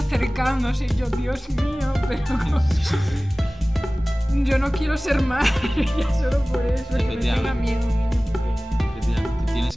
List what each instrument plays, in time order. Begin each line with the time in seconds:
Already playing: analog synth pad A5
0.00 fm bass G1, open hi-hat, shaker
0.15 synth pluck A#4, kick, closed hi-hat, shaker
0.23 cross-stick, shaker
0.37 fm bass G1, cross-stick
0.45 synth pluck C5, open hi-hat, shaker
0.60 closed hi-hat, shaker
0.68 fm bass G1, closed hi-hat, shaker
0.90 kick, open hi-hat, shaker
1.02 fm bass G1, analog synth pad G5, closed hi-hat, shaker
1.13 cross-stick, shaker
1.35 open hi-hat, shaker
1.50 fm bass G1, closed hi-hat, shaker
1.58 synth pluck D5, kick, shaker
1.73 closed hi-hat
1.81 fm bass G1, open hi-hat, shaker
1.95 synth pluck F5, kick, closed hi-hat, shaker
2.03 cross-stick, shaker
2.18 fm bass G1, cross-stick
2.26 synth pluck A5, open hi-hat, shaker
2.40 closed hi-hat, shaker
2.48 fm bass D2, closed hi-hat, shaker
2.70 kick, open hi-hat, shaker
2.85 fm bass G2, closed hi-hat, shaker
2.93 cross-stick, shaker
3.08 kick
3.16 analog synth pad C5, cross-stick, open hi-hat, shaker
3.30 fm bass A1, closed hi-hat, shaker
3.39 synth pluck E5, kick, shaker
3.61 fm bass A1, open hi-hat, shaker
3.76 synth pluck E5, kick, closed hi-hat, shaker
3.80 analog synth pad A5, cross-stick
3.84 shaker
3.89 analog synth pad E5
3.98 fm bass A1, cross-stick
4.06 synth pluck E5, open hi-hat, shaker
4.21 closed hi-hat, shaker
4.29 fm bass A1, closed hi-hat, shaker
4.51 kick, open hi-hat, shaker
4.66 fm bass A1, closed hi-hat, shaker
4.74 cross-stick, shaker
4.96 open hi-hat, shaker
5.11 fm bass A1, closed hi-hat, shaker
5.19 synth pluck C5, kick, shaker
5.42 fm bass A1, open hi-hat, shaker
5.56 synth pluck C5, kick, closed hi-hat, shaker
5.64 cross-stick, shaker
5.79 fm bass A1, cross-stick
5.87 synth pluck D5, open hi-hat, shaker
6.01 closed hi-hat, shaker
6.09 fm bass A1, closed hi-hat, shaker
6.32 kick, open hi-hat, shaker
6.46 fm bass A1, closed hi-hat, shaker
6.53 cross-stick, shaker
6.69 kick
6.77 open hi-hat, shaker
6.91 fm bass A1, closed hi-hat, shaker
6.99 synth pluck A4, kick, shaker
7.21 fm bass A1, open hi-hat, shaker
7.36 synth pluck A4, kick, closed hi-hat, shaker
7.44 cross-stick, shaker
7.59 fm bass A1, cross-stick
7.67 synth pluck A4, open hi-hat, shaker
7.81 closed hi-hat, shaker
7.90 fm bass A1, closed hi-hat, shaker
8.12 kick, open hi-hat, shaker
8.27 fm bass A1, closed hi-hat, shaker
8.35 cross-stick, shaker
8.57 open hi-hat, shaker
8.71 fm bass A1, closed hi-hat, shaker
8.80 synth pluck G4, kick, shaker
9.02 fm bass A1, open hi-hat, shaker
9.17 synth pluck E4, kick, closed hi-hat, shaker
9.25 cross-stick, shaker
9.39 fm bass A1, cross-stick
9.47 synth pluck E4, open hi-hat, shaker
9.62 closed hi-hat, shaker